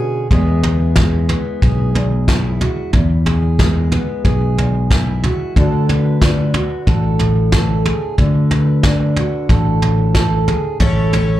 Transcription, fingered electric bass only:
0.31 1.33 E2 medium
1.62 2.64 B1 medium
2.94 3.96 E2 medium
4.25 5.27 B1 medium
5.57 6.58 D2 medium
6.87 7.89 A1 medium
8.18 9.20 D2 medium
9.49 10.51 A1 medium
10.81 11.39 A1 medium

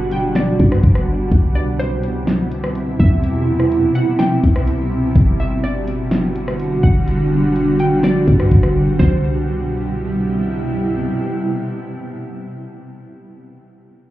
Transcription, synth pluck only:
0.12 0.35 G5 medium
0.36 0.81 D5 medium
1.55 1.78 D5 medium
1.79 2.25 C5 medium
3.00 3.22 E5 medium
3.95 4.18 F#5 medium
4.19 5.11 G5 medium
5.40 5.63 E5 medium
5.64 6.09 D5 medium
6.83 7.06 F#5 medium
7.80 8.03 G5 medium
8.04 8.49 D5 medium
8.99 10.39 C5 medium

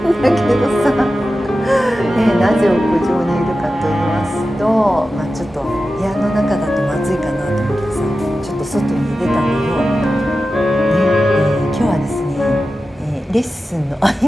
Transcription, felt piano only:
0.18 0.33 C#4 medium
0.45 0.59 D#4 medium
0.70 0.84 F4 medium
0.96 1.10 C#4 medium
1.22 1.36 C4 medium
1.48 1.77 G4 medium
1.99 2.14 G4 medium
2.26 2.40 F4 medium
2.50 2.65 D#4 medium
2.76 2.91 G4 medium
3.02 3.16 G4 medium
3.27 3.57 F4 medium
3.80 3.95 C#4 medium
4.06 4.21 D#4 medium
4.32 4.47 F4 medium
4.59 4.74 C#4 medium
4.86 5.00 C4 medium
5.11 5.41 C#4 medium
5.64 5.93 D#4 medium
6.15 6.30 C#4 medium
6.41 6.56 C#4 medium
6.67 6.82 D#4 medium
6.92 7.07 F4 medium
7.18 7.33 D#4 medium
7.43 7.58 F4 medium
7.69 7.84 G4 medium
7.95 8.10 F4 medium
8.21 8.36 D#4 medium
8.47 8.62 F4 medium
8.72 9.02 C#4 medium
9.25 9.54 D#4 medium
9.76 9.90 C#4 medium
10.02 10.16 C#4 medium
10.27 10.41 D#4 medium
10.53 10.67 F4 medium
10.78 10.93 D#4 medium
11.04 11.19 F4 medium
11.30 11.45 G4 medium
11.57 11.72 F4 medium
11.83 11.98 D#4 medium
12.10 12.24 F4 medium
12.36 12.60 C#4 medium

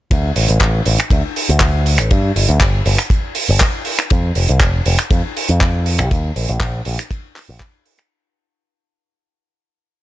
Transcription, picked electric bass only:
0.11 0.30 D2 medium
0.36 0.46 A1 medium
0.49 0.58 A1 medium
0.86 0.96 A1 medium
1.11 1.21 D2 medium
1.49 1.99 D2 medium
1.99 2.08 A1 loud
2.11 2.30 G2 medium
2.36 2.46 G1 medium
2.49 2.58 D2 medium
2.61 2.80 G1 medium
2.86 2.96 G1 medium
3.49 3.58 G1 loud
4.11 4.30 F2 loud
4.36 4.46 F1 medium
4.49 4.58 C2 loud
4.86 4.96 F1 loud
5.11 5.21 F2 medium
5.49 6.01 F2 medium
5.99 6.08 C2 loud
6.11 6.30 D#2 loud
6.36 6.46 A#1 medium
6.49 6.58 A#1 loud
6.60 6.80 A#1 medium
6.86 6.96 A#1 loud
7.49 7.58 A#1 loud

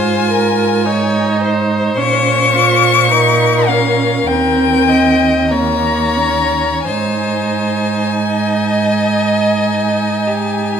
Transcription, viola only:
0.00 0.88 F4 soft
0.87 1.99 D#4 medium
1.97 2.55 C#4 medium
2.54 3.10 F4 medium
3.11 3.70 D#4 medium
3.69 4.30 C#4 medium
4.28 5.52 C4 soft
5.50 6.19 A#3 soft
6.17 6.87 C#4 soft
6.86 10.80 D#4 soft

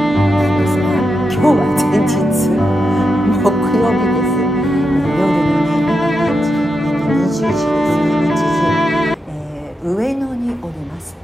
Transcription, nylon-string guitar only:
0.00 1.22 D3 medium
0.00 0.23 E3 medium
0.00 0.23 A3 soft
0.00 1.77 D4 soft
0.15 2.56 G2 medium
0.56 2.96 F#3 soft
0.96 2.16 B3 soft
1.37 3.80 D3 medium
1.77 5.27 D4 soft
2.18 3.38 B3 soft
2.57 5.02 G2 medium
2.97 5.10 F#3 soft
3.39 4.61 B3 soft
3.80 5.03 D3 medium
4.63 5.11 B3 soft
5.04 7.47 D3 medium
5.44 6.25 E3 soft
5.85 7.06 A3 soft
6.25 7.87 E3 medium
7.07 8.29 A3 soft
7.48 9.14 D3 medium
7.87 8.67 E3 soft
8.29 9.14 A3 soft
8.67 9.14 E3 medium

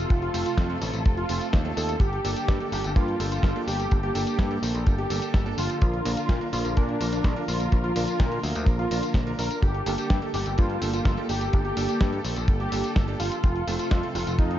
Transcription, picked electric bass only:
0.10 0.28 F1 loud
0.34 0.43 F1 medium
0.58 0.76 F2 loud
0.82 0.91 A1 loud
0.94 1.03 A1 medium
1.06 1.24 F1 medium
1.29 1.38 F1 medium
1.54 1.71 D#2 medium
1.77 1.95 D#2 medium
2.00 2.18 G1 loud
2.24 2.33 G1 medium
2.48 2.57 G2 medium
2.72 2.81 G1 loud
2.84 2.93 G1 medium
2.96 3.14 G2 medium
3.20 3.38 G1 medium
3.43 3.52 G1 loud
3.68 3.85 G1 medium
3.92 4.09 G1 loud
4.15 4.24 G1 medium
4.39 4.57 G2 loud
4.63 4.72 A#1 loud
4.74 4.83 A#1 medium
4.87 5.05 G1 medium
5.10 5.19 G1 medium
5.34 5.52 G1 medium
5.58 5.67 G1 medium
5.82 6.00 A#1 loud
6.05 6.14 A#1 medium
6.29 6.38 A#2 medium
6.53 6.62 A#1 loud
6.65 6.74 A#1 medium
6.77 6.95 A#2 medium
7.01 7.19 A#1 medium
7.24 7.33 A#1 loud
7.48 7.66 A#1 medium
7.72 7.90 A#1 loud
7.96 8.05 A#1 medium
8.20 8.38 A#2 loud
8.44 8.53 D2 loud
8.55 8.64 D2 medium
8.66 8.85 A#1 medium
8.91 9.00 A#1 medium
9.14 9.33 A#1 medium
9.39 9.48 A#1 medium
9.63 9.81 G1 loud
9.86 9.95 G1 loud
10.10 10.19 G2 medium
10.34 10.43 G1 loud
10.46 10.55 G1 medium
10.59 10.76 G2 medium
10.82 11.00 G1 medium
11.05 11.14 G1 loud
11.29 11.47 G1 medium
11.53 11.71 G1 loud
11.77 11.86 G1 medium
12.01 12.19 G2 loud
12.25 12.34 A#1 loud
12.37 12.45 A#1 medium
12.48 12.66 G1 medium
12.72 12.81 G1 medium
12.96 13.14 G1 medium
13.20 13.29 G1 medium
13.44 13.62 F1 loud
13.67 13.76 F1 loud
13.92 14.00 F2 medium
14.15 14.24 F1 loud
14.27 14.36 F1 medium
14.39 14.57 F2 medium

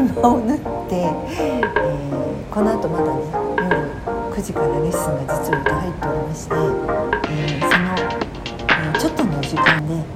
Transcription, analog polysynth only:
0.16 0.37 A#2 medium
0.16 0.37 G3 medium
0.16 0.37 A#3 medium
0.16 0.37 D4 medium
0.16 0.38 F4 medium
0.16 0.38 A#4 medium
0.65 1.00 A#2 medium
0.65 1.00 G3 medium
0.65 1.00 A#3 medium
0.65 1.00 D4 medium
0.65 1.00 F4 medium
0.65 1.00 A#4 loud
1.03 1.23 F3 medium
1.03 1.23 C4 medium
1.03 1.23 D4 medium
1.03 1.23 D#4 medium
1.03 1.23 A#4 loud
1.38 1.59 F3 medium
1.38 1.59 C4 medium
1.38 1.59 D4 medium
1.38 1.59 D#4 medium
1.38 1.60 A#4 loud
1.76 1.88 F3 medium
1.76 1.88 C4 medium
1.76 1.88 D4 medium
1.76 1.88 D#4 medium
1.76 1.88 C5 loud
2.11 2.32 F3 medium
2.11 2.32 C4 medium
2.11 2.33 D4 medium
2.11 2.33 D#4 medium
2.11 2.33 A#4 medium
2.60 2.95 C3 medium
2.60 2.95 G#3 medium
2.60 2.95 D#4 medium
2.60 2.95 F4 medium
2.60 2.95 G4 medium
2.60 2.95 A#4 loud
2.98 3.18 C3 medium
2.98 3.18 G#3 medium
2.98 3.18 D#4 medium
2.98 3.18 F4 medium
2.98 3.18 G4 medium
2.98 3.18 A#4 loud
3.33 3.54 F3 medium
3.33 3.54 A#3 medium
3.33 3.54 C4 medium
3.33 3.54 D4 medium
3.33 3.55 G#4 loud
3.71 3.83 F3 medium
3.71 3.83 A#3 medium
3.71 3.83 C4 medium
3.71 3.83 D4 medium
3.71 3.83 A#4 medium
4.06 4.27 A#2 medium
4.06 4.28 G3 medium
4.06 4.28 A#3 medium
4.06 4.28 D4 medium
4.06 4.28 F4 medium
4.06 4.28 A#4 medium
4.55 4.90 A#2 medium
4.55 4.90 G3 medium
4.55 4.90 A#3 medium
4.55 4.90 D4 medium
4.55 4.90 F4 medium
4.55 4.90 A#4 loud
4.93 5.13 F3 medium
4.93 5.13 C4 medium
4.93 5.13 D4 medium
4.93 5.14 D#4 medium
4.93 5.14 A#4 loud
5.28 5.49 F3 medium
5.28 5.50 C4 medium
5.28 5.50 D4 medium
5.28 5.50 D#4 medium
5.28 5.50 A#4 loud
5.66 5.78 F3 medium
5.66 5.78 C4 medium
5.66 5.78 D4 medium
5.66 5.78 D#4 medium
5.66 5.78 C5 loud
6.01 6.23 F3 medium
6.01 6.23 C4 medium
6.01 6.23 D4 medium
6.01 6.23 D#4 medium
6.01 6.23 A#4 medium
6.50 6.85 C3 medium
6.50 6.85 G#3 medium
6.50 6.85 D#4 medium
6.50 6.85 F4 medium
6.50 6.85 G4 medium
6.50 6.85 A#4 loud
6.88 7.08 C3 medium
6.88 7.08 G#3 medium
6.88 7.09 D#4 medium
6.88 7.09 F4 medium
6.88 7.09 G4 medium
6.88 7.09 A#4 loud
7.23 7.45 G#3 medium
7.23 7.45 C4 medium
7.23 7.45 D4 medium
7.23 7.45 F4 medium
7.23 7.45 A#4 loud
7.61 7.73 G#3 medium
7.61 7.73 C4 medium
7.61 7.73 D4 medium
7.61 7.73 F4 medium
7.61 7.74 C5 loud
7.97 8.18 G3 medium
7.97 8.18 A#3 medium
7.97 8.18 D4 medium
7.97 8.18 F4 medium
7.97 8.18 A#4 medium
8.70 9.16 F3 medium
8.70 9.16 C4 medium
8.70 9.16 D4 medium
8.70 9.16 D#4 medium
8.70 9.16 A#4 medium
9.19 9.40 F3 medium
9.19 9.40 C4 medium
9.19 9.40 D4 medium
9.19 9.40 D#4 medium
9.19 9.40 A#4 loud
9.57 9.68 F3 medium
9.57 9.68 C4 medium
9.57 9.69 D4 medium
9.57 9.69 D#4 medium
9.57 9.69 C5 loud

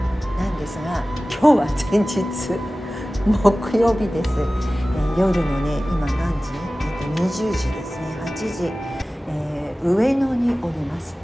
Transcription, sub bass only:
0.00 0.19 B1 loud
0.22 0.40 F#1 loud
1.68 1.87 F#1 loud
3.15 3.33 F#1 medium
4.24 4.95 B1 medium
4.98 6.04 E1 loud
6.08 6.26 B1 medium
7.54 7.72 B1 loud

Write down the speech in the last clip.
なんですが今日は前日木曜日です、えー、夜のね今何時、えーと、20時ですね。8時、えー、上野におります。